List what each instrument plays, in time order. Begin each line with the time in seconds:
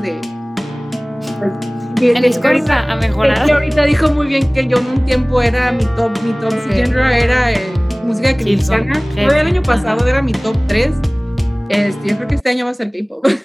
Already playing: grand piano A#2
0.22 grand piano A#2, closed hi-hat
0.57 grand piano D3, cross-stick, snare, closed hi-hat
0.92 grand piano A3, closed hi-hat
1.27 grand piano A#2, closed hi-hat
1.61 grand piano A#2, closed hi-hat
1.97 grand piano F3, cross-stick, snare, closed hi-hat
2.31 grand piano A3, closed hi-hat
2.66 upright bass C2, grand piano D#3, tenor saxophone D4, kick, closed hi-hat
3.01 grand piano D#3, tenor saxophone C4, kick, closed hi-hat
3.36 grand piano G3, tenor saxophone D#4, cross-stick, snare, closed hi-hat
3.71 grand piano D4, closed hi-hat
3.90 upright bass A#1, tenor saxophone D4, kick
4.06 grand piano D#3, kick, closed hi-hat
4.41 upright bass C2, grand piano D#3, kick, closed hi-hat
4.76 grand piano C4, cross-stick, snare, closed hi-hat
4.96 kick
5.10 upright bass F1, grand piano D4, closed hi-hat
5.45 upright bass A#1, grand piano A#2, kick, closed hi-hat
5.67 tenor saxophone C4
5.80 upright bass A1, grand piano A#2, tenor saxophone A#3, kick, closed hi-hat
6.15 grand piano D3, cross-stick, snare, closed hi-hat
6.50 grand piano A3, tenor saxophone A3, closed hi-hat
6.72 upright bass A1, kick
6.85 grand piano A#3, kick, closed hi-hat
7.20 tenor saxophone A3, kick, closed hi-hat
7.55 grand piano F3, cross-stick, snare, closed hi-hat
7.75 kick
7.90 grand piano A3, closed hi-hat
8.24 upright bass C2, grand piano D#3, kick, closed hi-hat
8.59 grand piano D#3, kick, closed hi-hat
8.94 grand piano G3, cross-stick, snare, closed hi-hat
9.30 grand piano D4, closed hi-hat
9.51 upright bass A#1, kick
9.64 grand piano D#3, kick, closed hi-hat
9.99 upright bass C2, grand piano D#3, kick, closed hi-hat
10.34 grand piano C4, cross-stick, snare, closed hi-hat
10.54 kick
10.68 upright bass F1, grand piano D4, closed hi-hat
11.04 upright bass A#1, grand piano A#3, kick, closed hi-hat
11.38 upright bass A1, grand piano A#2, kick, closed hi-hat
11.73 grand piano D3, cross-stick, snare, closed hi-hat
12.09 grand piano A3, closed hi-hat
12.30 upright bass A1, kick